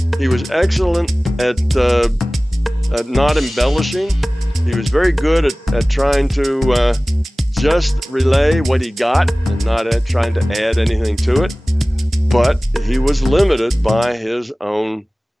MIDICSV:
0, 0, Header, 1, 3, 480
1, 0, Start_track
1, 0, Tempo, 631579
1, 577, Time_signature, 4, 2, 24, 8
1, 10771, End_track
2, 0, Start_track
2, 0, Title_t, "Analog synth bass"
2, 0, Program_c, 0, 38
2, 0, Note_on_c, 0, 40, 82
2, 304, Note_off_c, 0, 40, 0
2, 473, Note_on_c, 0, 38, 92
2, 784, Note_off_c, 0, 38, 0
2, 819, Note_on_c, 0, 38, 94
2, 925, Note_off_c, 0, 38, 0
2, 1193, Note_on_c, 0, 38, 93
2, 1504, Note_off_c, 0, 38, 0
2, 1540, Note_on_c, 0, 26, 90
2, 1646, Note_off_c, 0, 26, 0
2, 1912, Note_on_c, 0, 33, 85
2, 2224, Note_off_c, 0, 33, 0
2, 2392, Note_on_c, 0, 33, 81
2, 2476, Note_off_c, 0, 33, 0
2, 2738, Note_on_c, 0, 33, 102
2, 2845, Note_off_c, 0, 33, 0
2, 3109, Note_on_c, 0, 33, 92
2, 3422, Note_off_c, 0, 33, 0
2, 3455, Note_on_c, 0, 40, 83
2, 3563, Note_off_c, 0, 40, 0
2, 3828, Note_on_c, 0, 33, 80
2, 4142, Note_off_c, 0, 33, 0
2, 4306, Note_on_c, 0, 31, 92
2, 4621, Note_off_c, 0, 31, 0
2, 4652, Note_on_c, 0, 31, 105
2, 4761, Note_off_c, 0, 31, 0
2, 5026, Note_on_c, 0, 31, 93
2, 5341, Note_off_c, 0, 31, 0
2, 5373, Note_on_c, 0, 38, 85
2, 5482, Note_off_c, 0, 38, 0
2, 5747, Note_on_c, 0, 31, 83
2, 6062, Note_off_c, 0, 31, 0
2, 6229, Note_on_c, 0, 40, 97
2, 6543, Note_off_c, 0, 40, 0
2, 6573, Note_on_c, 0, 40, 104
2, 6682, Note_off_c, 0, 40, 0
2, 6950, Note_on_c, 0, 40, 90
2, 7263, Note_off_c, 0, 40, 0
2, 7294, Note_on_c, 0, 35, 83
2, 7403, Note_off_c, 0, 35, 0
2, 7670, Note_on_c, 0, 40, 83
2, 7983, Note_off_c, 0, 40, 0
2, 8151, Note_on_c, 0, 38, 97
2, 8463, Note_off_c, 0, 38, 0
2, 8496, Note_on_c, 0, 38, 99
2, 8604, Note_off_c, 0, 38, 0
2, 8871, Note_on_c, 0, 38, 90
2, 9183, Note_off_c, 0, 38, 0
2, 9214, Note_on_c, 0, 38, 99
2, 9547, Note_off_c, 0, 38, 0
2, 9587, Note_on_c, 0, 26, 91
2, 10067, Note_on_c, 0, 33, 94
2, 10079, Note_off_c, 0, 26, 0
2, 10154, Note_off_c, 0, 33, 0
2, 10414, Note_on_c, 0, 33, 101
2, 10523, Note_off_c, 0, 33, 0
2, 10771, End_track
3, 0, Start_track
3, 0, Title_t, "Drums"
3, 99, Note_on_c, 9, 37, 71
3, 99, Note_on_c, 9, 82, 42
3, 175, Note_off_c, 9, 37, 0
3, 175, Note_off_c, 9, 82, 0
3, 237, Note_on_c, 9, 64, 83
3, 237, Note_on_c, 9, 82, 30
3, 313, Note_off_c, 9, 64, 0
3, 313, Note_off_c, 9, 82, 0
3, 341, Note_on_c, 9, 82, 66
3, 417, Note_off_c, 9, 82, 0
3, 477, Note_on_c, 9, 82, 30
3, 553, Note_off_c, 9, 82, 0
3, 579, Note_on_c, 9, 36, 113
3, 581, Note_on_c, 9, 82, 41
3, 655, Note_off_c, 9, 36, 0
3, 657, Note_off_c, 9, 82, 0
3, 717, Note_on_c, 9, 82, 27
3, 793, Note_off_c, 9, 82, 0
3, 823, Note_on_c, 9, 82, 74
3, 899, Note_off_c, 9, 82, 0
3, 952, Note_on_c, 9, 36, 57
3, 957, Note_on_c, 9, 64, 75
3, 958, Note_on_c, 9, 82, 30
3, 1028, Note_off_c, 9, 36, 0
3, 1033, Note_off_c, 9, 64, 0
3, 1034, Note_off_c, 9, 82, 0
3, 1064, Note_on_c, 9, 82, 43
3, 1140, Note_off_c, 9, 82, 0
3, 1196, Note_on_c, 9, 82, 28
3, 1272, Note_off_c, 9, 82, 0
3, 1298, Note_on_c, 9, 36, 99
3, 1300, Note_on_c, 9, 82, 69
3, 1374, Note_off_c, 9, 36, 0
3, 1376, Note_off_c, 9, 82, 0
3, 1436, Note_on_c, 9, 82, 33
3, 1512, Note_off_c, 9, 82, 0
3, 1543, Note_on_c, 9, 82, 43
3, 1619, Note_off_c, 9, 82, 0
3, 1677, Note_on_c, 9, 64, 76
3, 1677, Note_on_c, 9, 82, 30
3, 1753, Note_off_c, 9, 64, 0
3, 1753, Note_off_c, 9, 82, 0
3, 1778, Note_on_c, 9, 36, 93
3, 1781, Note_on_c, 9, 82, 71
3, 1854, Note_off_c, 9, 36, 0
3, 1857, Note_off_c, 9, 82, 0
3, 1918, Note_on_c, 9, 82, 29
3, 1994, Note_off_c, 9, 82, 0
3, 2022, Note_on_c, 9, 37, 73
3, 2022, Note_on_c, 9, 82, 38
3, 2098, Note_off_c, 9, 37, 0
3, 2098, Note_off_c, 9, 82, 0
3, 2154, Note_on_c, 9, 82, 29
3, 2230, Note_off_c, 9, 82, 0
3, 2260, Note_on_c, 9, 82, 73
3, 2336, Note_off_c, 9, 82, 0
3, 2393, Note_on_c, 9, 64, 82
3, 2393, Note_on_c, 9, 82, 33
3, 2469, Note_off_c, 9, 64, 0
3, 2469, Note_off_c, 9, 82, 0
3, 2497, Note_on_c, 9, 36, 110
3, 2500, Note_on_c, 9, 49, 98
3, 2500, Note_on_c, 9, 82, 44
3, 2573, Note_off_c, 9, 36, 0
3, 2576, Note_off_c, 9, 49, 0
3, 2576, Note_off_c, 9, 82, 0
3, 2632, Note_on_c, 9, 82, 30
3, 2708, Note_off_c, 9, 82, 0
3, 2740, Note_on_c, 9, 82, 79
3, 2816, Note_off_c, 9, 82, 0
3, 2875, Note_on_c, 9, 64, 79
3, 2875, Note_on_c, 9, 82, 30
3, 2951, Note_off_c, 9, 64, 0
3, 2951, Note_off_c, 9, 82, 0
3, 2979, Note_on_c, 9, 82, 44
3, 3055, Note_off_c, 9, 82, 0
3, 3114, Note_on_c, 9, 82, 33
3, 3190, Note_off_c, 9, 82, 0
3, 3216, Note_on_c, 9, 36, 106
3, 3219, Note_on_c, 9, 37, 76
3, 3219, Note_on_c, 9, 82, 77
3, 3292, Note_off_c, 9, 36, 0
3, 3295, Note_off_c, 9, 37, 0
3, 3295, Note_off_c, 9, 82, 0
3, 3352, Note_on_c, 9, 82, 33
3, 3428, Note_off_c, 9, 82, 0
3, 3460, Note_on_c, 9, 82, 45
3, 3536, Note_off_c, 9, 82, 0
3, 3592, Note_on_c, 9, 64, 78
3, 3592, Note_on_c, 9, 82, 31
3, 3668, Note_off_c, 9, 64, 0
3, 3668, Note_off_c, 9, 82, 0
3, 3696, Note_on_c, 9, 36, 94
3, 3698, Note_on_c, 9, 82, 75
3, 3772, Note_off_c, 9, 36, 0
3, 3774, Note_off_c, 9, 82, 0
3, 3831, Note_on_c, 9, 82, 31
3, 3907, Note_off_c, 9, 82, 0
3, 3936, Note_on_c, 9, 37, 80
3, 3936, Note_on_c, 9, 82, 43
3, 4012, Note_off_c, 9, 37, 0
3, 4012, Note_off_c, 9, 82, 0
3, 4071, Note_on_c, 9, 82, 31
3, 4147, Note_off_c, 9, 82, 0
3, 4178, Note_on_c, 9, 82, 78
3, 4254, Note_off_c, 9, 82, 0
3, 4314, Note_on_c, 9, 64, 84
3, 4314, Note_on_c, 9, 82, 34
3, 4390, Note_off_c, 9, 64, 0
3, 4390, Note_off_c, 9, 82, 0
3, 4416, Note_on_c, 9, 36, 125
3, 4417, Note_on_c, 9, 82, 45
3, 4492, Note_off_c, 9, 36, 0
3, 4493, Note_off_c, 9, 82, 0
3, 4551, Note_on_c, 9, 82, 30
3, 4627, Note_off_c, 9, 82, 0
3, 4659, Note_on_c, 9, 82, 88
3, 4735, Note_off_c, 9, 82, 0
3, 4790, Note_on_c, 9, 36, 60
3, 4791, Note_on_c, 9, 82, 32
3, 4866, Note_off_c, 9, 36, 0
3, 4867, Note_off_c, 9, 82, 0
3, 4897, Note_on_c, 9, 82, 49
3, 4973, Note_off_c, 9, 82, 0
3, 5031, Note_on_c, 9, 64, 76
3, 5031, Note_on_c, 9, 82, 32
3, 5107, Note_off_c, 9, 64, 0
3, 5107, Note_off_c, 9, 82, 0
3, 5135, Note_on_c, 9, 36, 109
3, 5135, Note_on_c, 9, 82, 84
3, 5211, Note_off_c, 9, 36, 0
3, 5211, Note_off_c, 9, 82, 0
3, 5271, Note_on_c, 9, 82, 35
3, 5347, Note_off_c, 9, 82, 0
3, 5376, Note_on_c, 9, 82, 47
3, 5452, Note_off_c, 9, 82, 0
3, 5510, Note_on_c, 9, 82, 33
3, 5586, Note_off_c, 9, 82, 0
3, 5615, Note_on_c, 9, 36, 103
3, 5616, Note_on_c, 9, 82, 82
3, 5691, Note_off_c, 9, 36, 0
3, 5692, Note_off_c, 9, 82, 0
3, 5752, Note_on_c, 9, 64, 68
3, 5752, Note_on_c, 9, 82, 34
3, 5828, Note_off_c, 9, 64, 0
3, 5828, Note_off_c, 9, 82, 0
3, 5859, Note_on_c, 9, 37, 81
3, 5859, Note_on_c, 9, 82, 47
3, 5935, Note_off_c, 9, 37, 0
3, 5935, Note_off_c, 9, 82, 0
3, 5995, Note_on_c, 9, 82, 34
3, 6071, Note_off_c, 9, 82, 0
3, 6097, Note_on_c, 9, 82, 77
3, 6173, Note_off_c, 9, 82, 0
3, 6231, Note_on_c, 9, 82, 36
3, 6307, Note_off_c, 9, 82, 0
3, 6336, Note_on_c, 9, 36, 127
3, 6336, Note_on_c, 9, 82, 46
3, 6412, Note_off_c, 9, 36, 0
3, 6412, Note_off_c, 9, 82, 0
3, 6470, Note_on_c, 9, 64, 72
3, 6470, Note_on_c, 9, 82, 29
3, 6546, Note_off_c, 9, 64, 0
3, 6546, Note_off_c, 9, 82, 0
3, 6575, Note_on_c, 9, 82, 85
3, 6651, Note_off_c, 9, 82, 0
3, 6711, Note_on_c, 9, 82, 32
3, 6787, Note_off_c, 9, 82, 0
3, 6818, Note_on_c, 9, 82, 48
3, 6894, Note_off_c, 9, 82, 0
3, 6951, Note_on_c, 9, 82, 33
3, 7027, Note_off_c, 9, 82, 0
3, 7055, Note_on_c, 9, 37, 82
3, 7055, Note_on_c, 9, 82, 83
3, 7056, Note_on_c, 9, 36, 111
3, 7131, Note_off_c, 9, 37, 0
3, 7131, Note_off_c, 9, 82, 0
3, 7132, Note_off_c, 9, 36, 0
3, 7189, Note_on_c, 9, 64, 80
3, 7189, Note_on_c, 9, 82, 35
3, 7265, Note_off_c, 9, 64, 0
3, 7265, Note_off_c, 9, 82, 0
3, 7298, Note_on_c, 9, 82, 48
3, 7374, Note_off_c, 9, 82, 0
3, 7429, Note_on_c, 9, 82, 29
3, 7505, Note_off_c, 9, 82, 0
3, 7537, Note_on_c, 9, 36, 108
3, 7539, Note_on_c, 9, 82, 81
3, 7613, Note_off_c, 9, 36, 0
3, 7615, Note_off_c, 9, 82, 0
3, 7672, Note_on_c, 9, 82, 31
3, 7748, Note_off_c, 9, 82, 0
3, 7778, Note_on_c, 9, 37, 83
3, 7778, Note_on_c, 9, 82, 46
3, 7854, Note_off_c, 9, 37, 0
3, 7854, Note_off_c, 9, 82, 0
3, 7913, Note_on_c, 9, 64, 76
3, 7913, Note_on_c, 9, 82, 33
3, 7989, Note_off_c, 9, 64, 0
3, 7989, Note_off_c, 9, 82, 0
3, 8018, Note_on_c, 9, 82, 86
3, 8094, Note_off_c, 9, 82, 0
3, 8153, Note_on_c, 9, 82, 34
3, 8229, Note_off_c, 9, 82, 0
3, 8257, Note_on_c, 9, 36, 125
3, 8260, Note_on_c, 9, 82, 44
3, 8333, Note_off_c, 9, 36, 0
3, 8336, Note_off_c, 9, 82, 0
3, 8395, Note_on_c, 9, 82, 32
3, 8471, Note_off_c, 9, 82, 0
3, 8499, Note_on_c, 9, 82, 84
3, 8575, Note_off_c, 9, 82, 0
3, 8631, Note_on_c, 9, 36, 63
3, 8634, Note_on_c, 9, 64, 74
3, 8634, Note_on_c, 9, 82, 33
3, 8707, Note_off_c, 9, 36, 0
3, 8710, Note_off_c, 9, 64, 0
3, 8710, Note_off_c, 9, 82, 0
3, 8739, Note_on_c, 9, 82, 48
3, 8815, Note_off_c, 9, 82, 0
3, 8872, Note_on_c, 9, 82, 34
3, 8948, Note_off_c, 9, 82, 0
3, 8976, Note_on_c, 9, 82, 76
3, 8978, Note_on_c, 9, 36, 106
3, 9052, Note_off_c, 9, 82, 0
3, 9054, Note_off_c, 9, 36, 0
3, 9110, Note_on_c, 9, 82, 36
3, 9186, Note_off_c, 9, 82, 0
3, 9218, Note_on_c, 9, 82, 48
3, 9294, Note_off_c, 9, 82, 0
3, 9353, Note_on_c, 9, 64, 70
3, 9353, Note_on_c, 9, 82, 30
3, 9429, Note_off_c, 9, 64, 0
3, 9429, Note_off_c, 9, 82, 0
3, 9457, Note_on_c, 9, 36, 105
3, 9457, Note_on_c, 9, 82, 75
3, 9533, Note_off_c, 9, 36, 0
3, 9533, Note_off_c, 9, 82, 0
3, 9592, Note_on_c, 9, 82, 31
3, 9668, Note_off_c, 9, 82, 0
3, 9697, Note_on_c, 9, 37, 76
3, 9697, Note_on_c, 9, 82, 45
3, 9773, Note_off_c, 9, 37, 0
3, 9773, Note_off_c, 9, 82, 0
3, 9831, Note_on_c, 9, 82, 33
3, 9907, Note_off_c, 9, 82, 0
3, 9939, Note_on_c, 9, 82, 81
3, 10015, Note_off_c, 9, 82, 0
3, 10074, Note_on_c, 9, 64, 75
3, 10074, Note_on_c, 9, 82, 35
3, 10150, Note_off_c, 9, 64, 0
3, 10150, Note_off_c, 9, 82, 0
3, 10178, Note_on_c, 9, 36, 121
3, 10180, Note_on_c, 9, 82, 44
3, 10254, Note_off_c, 9, 36, 0
3, 10256, Note_off_c, 9, 82, 0
3, 10314, Note_on_c, 9, 82, 29
3, 10390, Note_off_c, 9, 82, 0
3, 10419, Note_on_c, 9, 82, 80
3, 10495, Note_off_c, 9, 82, 0
3, 10554, Note_on_c, 9, 64, 68
3, 10554, Note_on_c, 9, 82, 32
3, 10630, Note_off_c, 9, 64, 0
3, 10630, Note_off_c, 9, 82, 0
3, 10657, Note_on_c, 9, 82, 46
3, 10733, Note_off_c, 9, 82, 0
3, 10771, End_track
0, 0, End_of_file